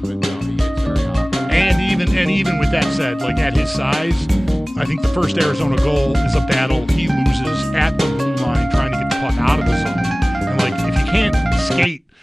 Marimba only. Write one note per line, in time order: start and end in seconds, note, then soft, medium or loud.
0.00 0.16 D#4 medium
0.22 0.38 C#4 medium
0.41 0.57 C#4 medium
0.59 0.75 D#4 medium
0.78 1.09 C#4 medium
1.15 1.31 C#4 medium
1.33 1.49 C#4 medium
1.52 1.67 A#3 medium
1.70 2.01 A#3 medium
2.07 2.23 C4 medium
2.26 2.42 C#4 medium
2.45 2.76 D#4 medium
2.82 2.98 C#4 medium
3.01 3.16 C#4 medium
3.19 3.35 D#4 medium
3.38 3.69 C#4 medium
3.75 3.90 C#4 medium
3.93 4.09 C#4 medium
4.11 4.27 A#3 medium
4.30 4.61 A#3 medium
4.67 4.82 C4 medium
4.86 5.01 C#4 medium
5.04 5.35 D#4 medium
5.41 5.56 C#4 medium
5.60 5.75 C#4 medium
5.78 5.93 D#4 medium
5.97 6.28 C#4 medium
6.34 6.49 C#4 medium
6.53 6.68 C#4 medium
6.71 6.86 A#3 medium
6.89 7.20 A#3 medium
7.26 7.42 C4 medium
7.44 7.60 C#4 medium
7.63 7.94 D#4 medium
8.00 8.16 C#4 medium
8.19 8.34 C#4 medium
8.38 8.53 D#4 medium
8.55 8.87 C#4 medium
8.93 9.09 C#4 medium
9.11 9.27 C#4 medium
9.30 9.45 A#3 medium
9.49 9.80 A#3 medium
9.86 10.01 C4 medium
10.05 10.20 C#4 medium
10.23 10.54 D#4 medium
10.60 10.76 C#4 medium
10.79 10.94 C#4 medium
10.98 11.13 D#4 medium
11.16 11.47 C#4 medium
11.52 11.68 C#4 medium
11.70 11.86 C#4 medium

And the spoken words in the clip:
But no, it's very obvious. And that- even and even with that said, like at his size, I think the first Arizona goal is a battle he loses at the blue line trying to get the puck out of the zone. And like if you can't skate